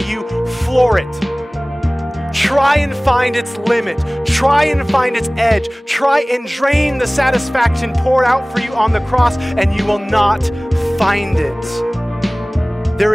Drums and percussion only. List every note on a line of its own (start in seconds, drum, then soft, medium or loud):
0.00 snare medium
0.29 closed hi-hat medium
0.61 kick medium
0.61 closed hi-hat medium
0.92 kick medium
0.92 closed hi-hat medium
1.21 snare loud
1.21 closed hi-hat medium
1.38 closed hi-hat soft
1.53 closed hi-hat medium
1.83 kick medium
1.83 closed hi-hat medium
1.99 closed hi-hat medium
2.14 closed hi-hat medium
2.43 snare medium
2.43 closed hi-hat medium
2.73 kick medium
2.73 closed hi-hat medium
3.05 kick medium
3.05 closed hi-hat medium
3.36 closed hi-hat medium
3.66 snare loud
3.66 closed hi-hat medium
3.83 closed hi-hat soft
3.98 kick medium
3.98 closed hi-hat medium
4.28 kick medium
4.28 closed hi-hat medium
4.44 closed hi-hat soft
4.59 closed hi-hat medium
4.74 kick medium
4.88 snare medium
4.88 closed hi-hat medium
5.18 closed hi-hat medium
5.51 kick medium
5.51 snare medium
6.73 kick loud
6.73 closed hi-hat medium
6.89 closed hi-hat medium
7.04 closed hi-hat medium
7.34 snare loud
7.34 closed hi-hat medium
7.34 tambourine medium
7.63 kick medium
7.63 closed hi-hat medium
7.95 kick medium
7.95 closed hi-hat medium
8.26 closed hi-hat medium
8.56 snare loud
8.56 closed hi-hat medium
8.56 tambourine medium
8.73 closed hi-hat medium
8.88 kick medium
8.88 open hi-hat soft
9.18 kick loud
9.18 closed hi-hat medium
9.34 closed hi-hat medium
9.49 closed hi-hat medium
9.64 kick medium
9.78 snare loud
9.78 closed hi-hat medium
9.78 tambourine medium
10.09 closed hi-hat medium
10.40 kick medium
10.40 closed hi-hat medium
10.71 kick medium
10.71 closed hi-hat medium
11.01 snare loud
11.01 closed hi-hat medium
11.01 tambourine medium
11.18 closed hi-hat medium
11.32 kick loud
11.32 open hi-hat soft
11.62 closed hi-hat medium
11.78 closed hi-hat medium
11.93 closed hi-hat medium
12.22 snare loud
12.22 closed hi-hat medium
12.22 tambourine medium
12.53 kick medium
12.53 closed hi-hat medium
12.85 kick medium
12.85 closed hi-hat medium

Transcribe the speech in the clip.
you, floor it. Try and find its limit. Try and find its edge. Try and drain the satisfaction poured out for you on the cross, and you will not find it. There